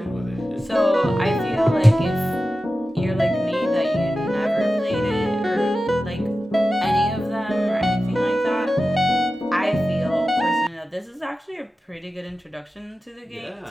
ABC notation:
X:1
M:3/4
L:1/8
Q:"Swing" 1/4=186
K:B
V:1 name="Soprano saxophone"
z4 c B | A G F E D E | F4 z2 | z e d =c ^c d |
e G B e d c | B =A G F G ^A | B z3 e f | g z3 d e |
f z B3 c | d f2 z2 d- | d2 e f a2 |]
V:2 name="Grand piano"
B,,,2 [A,B,CD] z [A,B,CD] z | [F,,,A,,]2 [A,B,CD] z [A,B,CD] z | F,,,2 [A,B,CD] z [A,B,CD] z | [F,,,A,,]2 [A,B,CD] z [A,B,CD] z |
[=A,,,C,]2 [G,=A,B,C] z [G,A,B,C] z | [E,,,G,,]2 [G,=A,B,C] z [G,A,B,C] z | E,,,2 [G,=A,B,C] z [G,A,B,C] z | E,,,2 [G,=A,B,C] z [G,A,B,C] z |
B,,,2 [A,B,CD] z [A,B,CD] z | F,,,2 [A,B,CD] z [A,B,CD] z | F,,,2 [A,B,CD] z [A,B,CD] z |]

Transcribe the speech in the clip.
did with it. It- So I feel like if you're like me that you never played it or like any of them or anything like that, I feel personally that this is actually a pretty good introduction to the game Yeah,